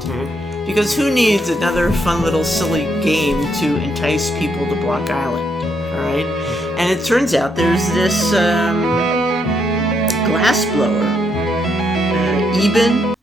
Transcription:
<<
  \new Staff \with { instrumentName = "Violin" } { \time 3/4 \key e \major \tempo 4 = 96 gis'2 b'4 | a'8 cis''4. b'8 a'8 | gis'2 b'4 | cis''2~ cis''8 r8 |
e'16 gis'16 b'16 e''16 b'16 gis'16 e'16 gis'16 b'16 e''16 b'16 gis'16 | fis'16 gis'16 a'16 cis''16 a'16 gis'16 fis'16 gis'16 a'16 cis''16 a'16 gis'16 | gis'16 b'16 e''16 gis''16 e''16 b'16 gis'16 b'16 e''16 gis''16 e''16 b'16 | }
  \new Staff \with { instrumentName = "Grand piano" } { \time 3/4 \key e \major e,8 gis'8 e'8 gis'8 e'8 b8 | e,8 gis'8 fis'8 gis'8 fis'8 a8 | e,8 gis'8 e'8 gis'8 e'8 b8 | e,8 gis'8 dis'8 gis'8 dis'8 cis'8 |
e,8 b8 e'8 gis'8 e'8 b8 | e,8 cis'8 fis'8 gis'8 fis'8 cis'8 | e,8 b8 e'8 gis'8 e'8 b8 | }
  \new Staff \with { instrumentName = "Cello" } { \clef bass \time 3/4 \key e \major e4 cis8 dis8 e4 | fis4 a8 gis8 fis4 | e4 fis4 e4 | dis2~ dis8 r8 |
fis8 gis4. b4 | a2 gis4 | e8 fis4. gis4 | }
>>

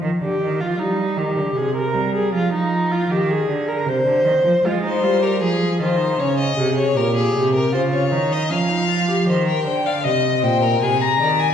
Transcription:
<<
  \new Staff \with { instrumentName = "Violin" } { \time 3/4 \key f \minor \tempo 4 = 78 r2. | r2. | r2. | r2. |
r16 g''8 f''16 ees''8 g''8 aes''16 bes''8 aes''16 | }
  \new Staff \with { instrumentName = "Violin" } { \time 3/4 \key f \minor r2. | r2. | r16 c''8 bes'16 aes'8 c''8 des''16 ees''8 des''16 | bes'16 aes'8 bes'16 c''16 des''8 ees''16 f''4 |
c''16 bes'16 c''16 d''16 ees''8 c''16 bes'16 aes'8 d''8 | }
  \new Staff \with { instrumentName = "Viola" } { \time 3/4 \key f \minor r16 g'8 f'16 ees'8 g'8 aes'16 bes'8 aes'16 | f'16 ees'8 f'16 g'16 aes'8 bes'16 c''4 | f'16 ees'16 f'16 g'16 aes'8 f'16 ees'16 des'8 aes'8 | g'4 f'8 ees'8 des'16 ees'16 f'16 g'16 |
r2. | }
  \new Staff \with { instrumentName = "Cello" } { \clef bass \time 3/4 \key f \minor ees16 d16 ees16 f16 g8 ees16 d16 c8 g8 | f4 ees8 d8 c16 d16 ees16 f16 | aes8 g8 f8 ees8 des8 c8 | bes,8 c8 des8 ees8 f4 |
ees8 d8 c8 bes,8 c8 ees8 | }
>>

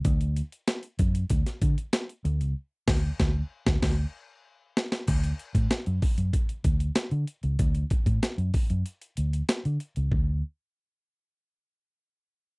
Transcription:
<<
  \new Staff \with { instrumentName = "Fingered electric bass" } { \clef bass \time 4/4 \key d \major \tempo 4 = 95 d,8. r8. fis,8 d,16 r16 d16 r8. d,16 cis,16 | r8 d,8 d,8 r16 d,16 d,8 r4. | d,8 r16 a,16 r16 fis,16 r16 fis,16 r8 d,8 r16 d16 r16 cis,16 | d,8 r16 a,16 r16 fis,16 r16 fis,16 r8 d,8 r16 d16 r16 cis,16 |
d,8 r2. r8 | }
  \new DrumStaff \with { instrumentName = "Drums" } \drummode { \time 4/4 <hh bd>16 hh16 hh16 hh16 <hh sn>16 hh16 <hh bd>16 hh16 <hh bd>16 <hh sn>16 <hh bd>16 hh16 <hh sn>16 hh16 hh16 hh16 | r8 <cymc bd sn>8 <bd sn>8. <bd sn>16 <cymc bd sn>4 r8 sn16 sn16 | <cymc hh bd>16 hh16 hh16 <hh bd>16 <hh sn>16 hh16 <hho bd>16 hh16 <hh bd>16 hh16 <hh bd>16 hh16 <hh sn>16 hh16 hh16 hh16 | <hh bd>16 hh16 <hh bd>16 <hh bd>16 <hh sn>16 hh16 <hho bd>16 hh16 hh16 hh16 hh16 hh16 <hh sn>16 hh16 hh16 hh16 |
bd4 r4 r4 r4 | }
>>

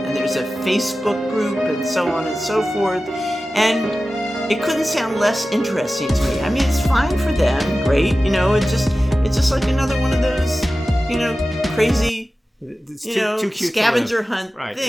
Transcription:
<<
  \new Staff \with { instrumentName = "Violin section" } { \time 4/4 \key des \major \tempo 4 = 119 ees''4 c''4. des''8 ees''4 | f''4 ges''4 f''4 ees''4 | f''4 ees''4 des''4. des''8~ | des''4 f''4 ees''2 |
ees''2 r4. ees''8~ | ees''4 f''4 ees''2 | }
  \new Staff \with { instrumentName = "Upright piano" } { \time 4/4 \key des \major <c' aes' ees''>8 <c' aes' c''>8 <c' aes' ees''>4 <c' aes' f''>4 <ces' c' aes' ees''>4 | <ees' ges' f''>8 <ees' ges' f''>8 <ees' ges' ges''>4 <ees' ges' f''>4 <ees' ges' ges''>8 <bes aes' des''>8~ | <bes aes' des''>8 <bes aes' ees''>8 <bes aes' des''>4 <bes aes' a' bes'>4 <bes aes' des''>4 | <des' f' ees''>8 <des' f' ees''>8 <des' f' ees''>4 <des' f' ees''>4 <des' f' bes'>8 <c' aes' ees''>8~ |
<c' aes' ees''>8 <c' aes' ees''>8 <c' aes' c''>4 <c' aes' ees''>4 <c' aes' ees''>4 | <ees' ges' f''>8 <ees' ges' f''>8 <ees' ges' f''>4 <ees' ges' f''>4 <ees' ges' f''>8 <bes aes' des''>8 | }
  \new Staff \with { instrumentName = "Upright piano" } { \clef bass \time 4/4 \key des \major <c, c>2.~ <c, c>8 r8 | <ees, ees>2.~ <ees, ees>8 <des, des>8~ | <des, des>2.~ <des, des>8 r8 | des4. r2 c8~ |
c4 r2. | ees4. r2 des8 | }
  \new Staff \with { instrumentName = "Tonewheel organ" } { \time 4/4 \key des \major << { r1 | r1 | r1 | ees'1~ |
ees'1 | f''2.~ f''8 des'8 | } \\ { r1 | r1 | r1 | des'2.~ des'8 c'8~ |
c'1 | bes1 | } >> }
  \new Staff \with { instrumentName = "Tonewheel organ" } { \time 4/4 \key des \major r1 | r1 | r1 | <des f'>2.~ <des f'>8 <c aes'>8~ |
<c aes'>1 | <ees ges'>2.~ <ees ges'>8 <des aes'>8 | }
  \new Staff \with { instrumentName = "Upright bass" } { \clef bass \time 4/4 \key des \major r1 | r1 | r1 | des,8 des,8 des,8 des,8 des,8 des,8 des,8 c,8~ |
c,8 c,8 c,8 c,8 c,8 c,8 c,8 c,8 | ees,8 ees,8 ees,8 ees,8 ees,8 ees,8 ees,8 des,8 | }
  \new DrumStaff \with { instrumentName = "Drums" } \drummode { \time 4/4 r4 r4 r4 r4 | r4 r4 r4 r4 | r4 r4 r4 r4 | <cymc hh bd>8 hh8 <hc hh sn>8 <hh bd>8 hh8 hh16 sn16 <hc hh sn>8 <hh bd>8 |
<hh bd>8 hh8 <hc hh sn>8 <hh bd>8 <hh bd>8 <hh bd>16 sn16 <hc hh sn>8 hh8 | <hh bd>8 hh8 <hc hh sn>8 <hh bd>8 hh8 hh16 sn16 <hc hh sn>8 <hh bd>8 | }
>>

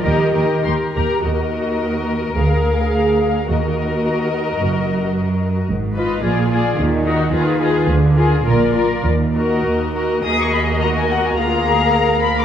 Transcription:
<<
  \new Staff \with { instrumentName = "Violin section" } { \time 2/4 \key ees \major \tempo 4 = 106 ees''8 ees''8 c'''8 bes''8 | \key ees \minor ees''2 | f''2 | ees''2~ |
ees''2 | r8 ees''8 d''8 d''8 | r8 bes'8 ces''8 ces''8 | r8 bes'8 d''8 d''8 |
r8 ees''4 ees''8 | ees'''16 des'''16 ces'''8 bes''16 aes''16 ges''16 aes''16 | bes''4. ces'''16 d'''16 | }
  \new Staff \with { instrumentName = "Violin section" } { \time 2/4 \key ees \major << { bes'8 bes'8 bes'8 bes'8 | \key ees \minor bes'2~ | bes'2 | bes'2~ |
bes'2 | r8 ces''8 aes'8 aes'8 | r8 ges'8 aes'8 aes'8 | r8 aes'8 bes'8 bes'8 |
r8 bes'4 bes'8 | ees''2 | f''2 | } \\ { r2 | r2 | r2 | r2 |
r2 | r2 | r2 | r2 |
r2 | bes'2~ | bes'2 | } >> }
  \new Staff \with { instrumentName = "Viola section" } { \time 2/4 \key ees \major << { r2 | \key ees \minor r2 | r2 | r2 |
r2 | r2 | r2 | r2 |
r2 | ges'2 | aes'2 | } \\ { g'8 g'8 g'8 g'8 | ges'2 | aes'2 | ges'2~ |
ges'2 | r8 f'8 f'8 f'8 | r8 ees'8 f'8 f'8 | r8 f'8 f'8 f'8 |
r8 ges'4 ges'8 | bes2~ | bes2 | } >> }
  \new Staff \with { instrumentName = "Cello section" } { \clef bass \time 2/4 \key ees \major ees4 r4 | \key ees \minor ees,2 | d,2 | ees,2 |
ges,2 | aes,4 bes,4 | ees4 ees4 | d4 bes,4 |
ees,4 ees,4 | aes'4 ges'4 | f'8 aes'8 bes'4 | }
  \new Staff \with { instrumentName = "Double bass section" } { \clef bass \time 2/4 \key ees \major ees,8 ees,8 ees,8 ees,8 | \key ees \minor ees,4 r4 | d,4 r4 | ees,4 r4 |
ges,,4 r4 | aes,,4 bes,,4 | ees,4 ees,4 | d,4 bes,,4 |
ees,4 r4 | ees,2 | d,2 | }
>>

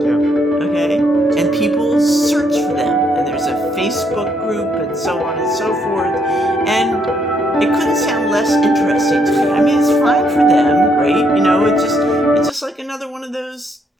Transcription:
<<
  \new Staff \with { instrumentName = "Soft synth lead" } { \time 4/4 \key d \major \tempo 4 = 96 d''4. cis''4. d''4 | fis''4. e''4. e''4 | a''4. g''4. e''4 | a''4. g''4. d''4 |
fis''4. e''4. d''4 | }
  \new Staff \with { instrumentName = "Felt piano" } { \time 4/4 \key d \major d'16 e'16 a'16 d''16 e'16 a'16 d'16 e'16 a'16 d''16 e'16 a'16 d'16 e'16 a'16 d''16 | a'16 b'16 e'16 a'16 b'16 e''16 a'16 b'16 e'16 a'16 b'16 e''16 a'16 b'16 e'16 a'16 | g'16 b'16 fis'16 g'16 e'16 fis'16 g'16 b'16 fis'16 g'16 e'16 fis'16 g'16 b'16 fis'16 g'16 | d'16 g'16 a'16 b'16 g'16 a'16 d'16 g'16 a'16 b'16 b'16 g'16 g'16 d'16 a''16 a'16 |
e'16 a'16 d'16 e'16 a'16 d''16 e'16 a'16 d'16 e'16 a'16 d''16 e'16 a'16 d'16 e'16 | }
>>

